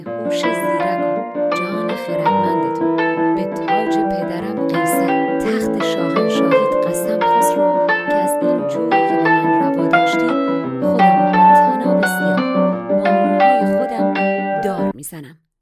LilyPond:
<<
  \new Staff \with { instrumentName = "Mandolin" } { \time 3/4 \key d \minor \tempo 4 = 85 r8 e'8 f'4 d''8 c''8 | bes'4 a'4 g'4 | r8 f'8 g'4 e''8 d''8 | c''4 bes'4 a'4 |
r8 g'8 a'4 f''8 e''8 | r8 g'8 a'4 fis''8 d''8 | r8 f'8 g'4 g'4 | }
  \new Staff \with { instrumentName = "Nylon-string guitar" } { \clef bass \time 3/4 \key d \minor bes,16 <f d'>16 f16 <f d'>8 <f d'>16 bes16 <f d'>16 f16 <f d'>16 bes16 <f d'>16 | g,16 <e e'>16 e16 <e e'>8 <e e'>16 g16 <e e'>16 e16 <e e'>16 g16 <e e'>16 | a,16 <e cis'>16 e16 <e cis'>8 <e cis'>16 a16 <e cis'>16 e16 <e cis'>16 a16 <e cis'>16 | d16 <f d'>16 f16 <f d'>8 <f d'>16 d'16 <f d'>16 f16 <f d'>16 d'16 <f d'>16 |
cis16 <e e'>16 e16 <e e'>8 <e e'>16 cis'16 <e e'>16 e16 <e e'>16 cis'16 <e e'>16 | c16 <fis d'>16 fis16 <fis d'>8 <fis d'>16 c'16 <fis d'>16 fis16 <fis d'>16 c'16 <fis d'>16 | bes,16 <g d'>16 g16 <g d'>8 <g d'>16 bes16 <g d'>16 g16 <g d'>16 bes16 <g d'>16 | }
>>